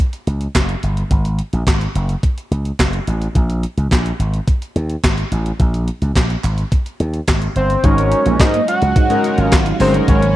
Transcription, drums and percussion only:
0.13 closed hi-hat
0.27 closed hi-hat
0.41 closed hi-hat
0.55 kick, snare, clap, closed hi-hat
0.69 closed hi-hat
0.83 closed hi-hat
0.97 closed hi-hat
1.11 kick, closed hi-hat
1.25 closed hi-hat
1.39 closed hi-hat
1.53 closed hi-hat
1.67 kick, snare, clap, closed hi-hat
1.81 closed hi-hat
1.96 closed hi-hat
2.09 closed hi-hat
2.23 kick, closed hi-hat
2.38 closed hi-hat
2.52 closed hi-hat
2.65 closed hi-hat
2.79 kick, snare, clap, closed hi-hat
2.93 closed hi-hat
3.07 closed hi-hat
3.22 closed hi-hat
3.35 kick, closed hi-hat
3.50 closed hi-hat
3.63 closed hi-hat
3.78 closed hi-hat
3.91 kick, snare, clap, closed hi-hat
4.06 closed hi-hat
4.20 closed hi-hat
4.34 closed hi-hat
4.48 kick, closed hi-hat
4.62 closed hi-hat
4.76 closed hi-hat
4.90 closed hi-hat
5.04 kick, snare, clap, closed hi-hat
5.18 closed hi-hat
5.32 closed hi-hat
5.46 closed hi-hat
5.60 kick, closed hi-hat
5.74 closed hi-hat
5.88 closed hi-hat
6.02 closed hi-hat
6.16 kick, snare, clap, closed hi-hat
6.30 closed hi-hat
6.44 clap, closed hi-hat
6.58 closed hi-hat
6.72 kick, closed hi-hat
6.86 closed hi-hat
7.00 closed hi-hat
7.14 closed hi-hat
7.28 kick, snare, clap, closed hi-hat
7.42 closed hi-hat
7.56 closed hi-hat
7.70 closed hi-hat
7.84 kick, closed hi-hat
7.98 closed hi-hat
8.12 closed hi-hat
8.26 closed hi-hat
8.40 kick, snare, clap, closed hi-hat
8.54 closed hi-hat
8.68 closed hi-hat
8.82 closed hi-hat
8.96 kick, closed hi-hat
9.10 closed hi-hat
9.24 closed hi-hat
9.38 closed hi-hat
9.52 kick, snare, clap, closed hi-hat
9.66 closed hi-hat
9.80 open hi-hat
9.94 closed hi-hat
10.08 kick, closed hi-hat
10.22 closed hi-hat

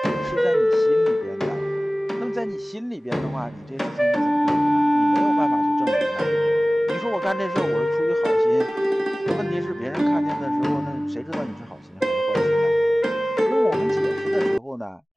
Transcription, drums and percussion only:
0.04 darbuka dum, frame drum
0.55 darbuka ka
0.72 darbuka tek, frame drum
1.06 darbuka tek, frame drum
1.41 frame drum, darbuka dum
1.77 darbuka ka
2.09 darbuka tek, frame drum
3.12 darbuka dum, frame drum
3.64 darbuka ka
3.79 darbuka tek, frame drum
4.14 darbuka tek, frame drum
4.48 frame drum, darbuka dum
4.68 darbuka ka
4.84 darbuka ka
5.16 darbuka tek, frame drum
6.19 frame drum, darbuka dum
6.88 darbuka tek, frame drum
7.22 darbuka tek, frame drum
7.56 frame drum, darbuka dum
8.25 darbuka tek, frame drum
9.26 darbuka dum, frame drum
9.95 darbuka tek, frame drum
10.29 darbuka tek, frame drum
10.63 darbuka dum, frame drum
11.33 darbuka tek, frame drum
12.35 darbuka dum, frame drum
13.04 darbuka tek, frame drum
13.37 darbuka tek, frame drum
13.72 frame drum, darbuka dum
14.41 darbuka tek, frame drum

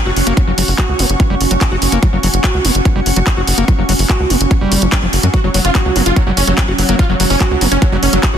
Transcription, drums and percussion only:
0.16 open hi-hat
0.27 closed hi-hat
0.37 kick, closed hi-hat
0.58 open hi-hat
0.68 open hi-hat
0.78 kick, clap, closed hi-hat
0.99 open hi-hat
1.10 closed hi-hat
1.20 kick, closed hi-hat
1.41 open hi-hat
1.51 closed hi-hat
1.61 kick, clap, closed hi-hat
1.82 open hi-hat
1.92 closed hi-hat
2.03 kick, closed hi-hat
2.23 open hi-hat
2.34 closed hi-hat
2.44 kick, clap, closed hi-hat
2.65 open hi-hat
2.75 closed hi-hat
2.85 kick, closed hi-hat
3.06 open hi-hat
3.16 closed hi-hat
3.27 kick, clap, closed hi-hat
3.47 open hi-hat
3.58 closed hi-hat
3.68 kick, closed hi-hat
3.89 open hi-hat
3.99 open hi-hat
4.10 kick, clap
4.30 open hi-hat
4.41 closed hi-hat
4.51 kick, closed hi-hat
4.72 open hi-hat
4.82 closed hi-hat
4.92 kick, clap, closed hi-hat
5.13 open hi-hat
5.23 closed hi-hat
5.34 kick, closed hi-hat
5.54 open hi-hat
5.65 closed hi-hat
5.75 kick, clap, closed hi-hat
5.96 open hi-hat
6.06 closed hi-hat
6.16 kick, closed hi-hat
6.37 open hi-hat
6.47 closed hi-hat
6.58 kick, clap, closed hi-hat
6.78 open hi-hat
6.89 closed hi-hat
6.99 kick, closed hi-hat
7.20 open hi-hat
7.30 open hi-hat
7.41 kick, clap, closed hi-hat
7.61 open hi-hat
7.72 closed hi-hat
7.82 kick, closed hi-hat
8.03 open hi-hat
8.13 closed hi-hat
8.23 kick, clap, closed hi-hat

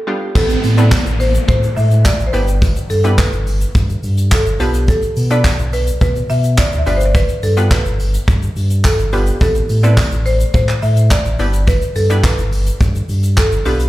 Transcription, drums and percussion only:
0.35 kick, crash, tambourine
0.49 closed hi-hat, shaker
0.64 open hi-hat, tambourine, shaker
0.78 closed hi-hat, shaker
0.92 kick, snare, clap, tambourine, shaker
1.06 closed hi-hat, shaker
1.20 open hi-hat, tambourine, shaker
1.35 closed hi-hat, shaker
1.49 kick, shaker
1.63 closed hi-hat, shaker
1.77 open hi-hat, shaker
1.91 closed hi-hat, shaker
2.05 kick, snare, clap, tambourine, shaker
2.20 closed hi-hat, shaker
2.33 open hi-hat, tambourine, shaker
2.48 closed hi-hat, shaker
2.62 kick, tambourine, shaker
2.76 closed hi-hat, shaker
2.90 open hi-hat, tambourine, shaker
3.04 closed hi-hat, shaker
3.18 kick, snare, clap, tambourine, shaker
3.33 closed hi-hat, shaker
3.47 open hi-hat, tambourine, shaker
3.61 closed hi-hat, shaker
3.75 kick, tambourine, shaker
3.90 closed hi-hat, shaker
4.03 open hi-hat, tambourine, shaker
4.18 closed hi-hat, shaker
4.32 kick, snare, clap, tambourine, shaker
4.46 closed hi-hat, shaker
4.60 open hi-hat, tambourine, shaker
4.74 closed hi-hat, shaker
4.88 kick, tambourine, shaker
5.02 closed hi-hat, shaker
5.16 open hi-hat, tambourine, shaker
5.31 closed hi-hat, shaker
5.45 kick, snare, clap, tambourine, shaker
5.59 closed hi-hat, shaker
5.73 open hi-hat, tambourine, shaker
5.87 closed hi-hat, shaker
6.01 kick, tambourine, shaker
6.16 closed hi-hat, shaker
6.30 open hi-hat, tambourine, shaker
6.44 closed hi-hat, shaker
6.58 kick, snare, clap, tambourine, shaker
6.72 closed hi-hat, shaker
6.86 open hi-hat, tambourine, shaker
7.00 closed hi-hat, shaker
7.15 kick, tambourine, shaker
7.29 closed hi-hat, shaker
7.43 open hi-hat, tambourine, shaker
7.57 closed hi-hat, shaker
7.71 kick, snare, clap, tambourine, shaker
7.86 closed hi-hat, shaker
8.00 open hi-hat, tambourine, shaker
8.14 closed hi-hat, shaker
8.28 kick, tambourine, shaker
8.42 closed hi-hat, shaker
8.56 open hi-hat, shaker
8.70 closed hi-hat, shaker
8.84 kick, snare, clap, tambourine, shaker
8.99 closed hi-hat, shaker
9.13 open hi-hat, tambourine, shaker
9.27 closed hi-hat, shaker
9.41 kick, tambourine, shaker
9.55 closed hi-hat, shaker
9.69 open hi-hat, tambourine, shaker
9.83 closed hi-hat, shaker
9.97 kick, snare, clap, tambourine, shaker
10.12 closed hi-hat, shaker
10.26 open hi-hat, tambourine, shaker
10.40 closed hi-hat, shaker
10.54 kick, shaker
10.69 clap, closed hi-hat, shaker
10.83 open hi-hat, shaker
10.97 closed hi-hat, shaker
11.11 kick, snare, clap, tambourine, shaker
11.25 closed hi-hat, shaker
11.39 open hi-hat, tambourine, shaker
11.53 closed hi-hat, shaker
11.68 kick, tambourine, shaker
11.82 closed hi-hat, shaker
11.96 open hi-hat, tambourine, shaker
12.10 closed hi-hat, shaker
12.24 kick, snare, clap, tambourine, shaker
12.38 closed hi-hat, shaker
12.52 open hi-hat, tambourine, shaker
12.67 closed hi-hat, shaker
12.81 kick, tambourine, shaker
12.95 closed hi-hat, shaker
13.09 open hi-hat, shaker
13.23 closed hi-hat, shaker
13.37 kick, snare, clap, tambourine, shaker
13.52 closed hi-hat, shaker
13.65 open hi-hat, tambourine, shaker
13.80 closed hi-hat, shaker

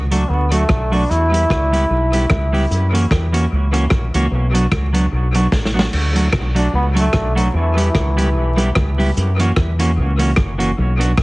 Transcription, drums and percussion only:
0.12 closed hi-hat
0.52 closed hi-hat
0.69 kick, cross-stick
0.93 open hi-hat
1.10 hi-hat pedal
1.34 closed hi-hat
1.50 kick, cross-stick
1.74 closed hi-hat
2.13 closed hi-hat
2.30 kick, cross-stick
2.54 open hi-hat
2.71 hi-hat pedal
2.95 closed hi-hat
3.11 kick, cross-stick
3.34 closed hi-hat
3.74 closed hi-hat
3.90 kick, cross-stick
4.14 closed hi-hat
4.55 closed hi-hat
4.72 kick, cross-stick
4.94 closed hi-hat
5.34 closed hi-hat
5.52 kick, snare
5.65 snare
5.79 snare
5.93 crash
6.16 closed hi-hat
6.33 kick, cross-stick
6.56 closed hi-hat
6.97 closed hi-hat
7.13 kick, cross-stick
7.37 closed hi-hat
7.78 closed hi-hat
7.95 kick, cross-stick
8.18 closed hi-hat
8.58 closed hi-hat
8.75 kick, cross-stick
9.00 open hi-hat
9.16 hi-hat pedal
9.40 closed hi-hat
9.56 kick, cross-stick
9.80 closed hi-hat
10.19 closed hi-hat
10.36 kick, cross-stick
10.60 closed hi-hat
11.01 closed hi-hat
11.18 kick, cross-stick

